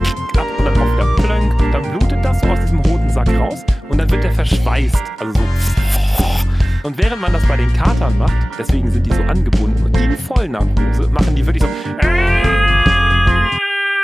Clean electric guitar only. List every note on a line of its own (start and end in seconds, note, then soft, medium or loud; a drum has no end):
0.00 0.12 A3 medium
0.00 0.13 C4 medium
0.00 0.13 F4 medium
0.00 0.13 A4 medium
0.76 0.96 A#3 medium
0.76 0.96 D4 medium
0.76 0.96 G4 medium
0.76 0.97 A#4 medium
1.01 muted clean electric guitar stroke soft
1.59 1.79 A#3 medium
1.59 1.79 D4 medium
1.59 1.80 G4 medium
1.59 1.80 A#4 medium
1.83 1.96 A#3 soft
1.83 1.96 D4 medium
1.83 1.95 G4 medium
1.83 1.95 A#4 medium
2.43 2.63 A3 loud
2.43 2.63 C4 medium
2.43 2.63 F4 loud
2.43 2.64 A4 loud
3.10 muted clean electric guitar stroke medium
3.27 3.46 A3 medium
3.27 3.47 C4 medium
3.27 3.47 F4 medium
3.27 3.47 A4 loud
4.10 4.30 A#3 medium
4.10 4.30 D4 medium
4.10 4.31 G4 medium
4.10 4.31 A#4 loud
4.35 muted clean electric guitar stroke soft
4.93 5.13 A#3 medium
4.93 5.13 D4 medium
4.93 5.14 G4 medium
4.93 5.14 A#4 loud
5.18 5.30 A#3 soft
5.18 5.30 D4 medium
5.18 5.30 G4 medium
5.18 5.29 A#4 medium
5.77 5.97 A3 medium
5.77 5.97 C4 medium
5.77 5.98 F4 medium
5.77 5.98 A4 medium
6.43 muted clean electric guitar stroke medium
6.60 6.80 A3 medium
6.60 6.80 C4 medium
6.60 6.80 F4 medium
6.60 6.80 A4 medium
7.44 7.63 A#3 medium
7.44 7.64 D4 medium
7.44 7.64 G4 medium
7.44 7.64 A#4 medium
8.27 8.47 A#3 medium
8.27 8.47 D4 medium
8.27 8.47 G4 medium
8.27 8.47 A#4 medium
8.50 8.63 A#3 medium
8.50 8.63 D4 medium
8.50 8.63 G4 medium
8.50 8.62 A#4 medium
9.10 9.30 A3 medium
9.10 9.30 C4 loud
9.10 9.31 F4 loud
9.10 9.31 A4 loud
9.76 muted clean electric guitar stroke medium
9.93 10.13 A3 medium
9.93 10.14 C4 medium
9.93 10.14 F4 medium
9.93 10.14 A4 loud
10.76 10.97 A#3 medium
10.76 10.97 D4 medium
10.76 10.97 G4 medium
10.76 10.97 A#4 medium
11.01 muted clean electric guitar stroke soft
11.60 11.80 A#3 medium
11.60 11.80 D4 medium
11.60 11.81 G4 medium
11.60 11.81 A#4 medium
11.84 11.97 A#3 medium
11.84 11.96 D4 medium
11.84 11.96 G4 medium
11.84 11.96 A#4 medium
12.42 12.63 A3 medium
12.42 12.63 C4 medium
12.42 12.64 F4 medium
12.42 12.64 A4 medium
13.10 muted clean electric guitar stroke medium
13.26 13.46 A3 medium
13.26 13.47 C4 medium
13.26 13.47 F4 medium
13.26 13.47 A4 medium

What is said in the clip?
ab und dann auch wieder plönk. Dann blutet das so aus diesem Hodensack raus und dann wird der verschweißt. Also so. Und während man das bei den Katern macht, deswegen sind die so angebunden, in Vollnarkose, machen die wirklich so.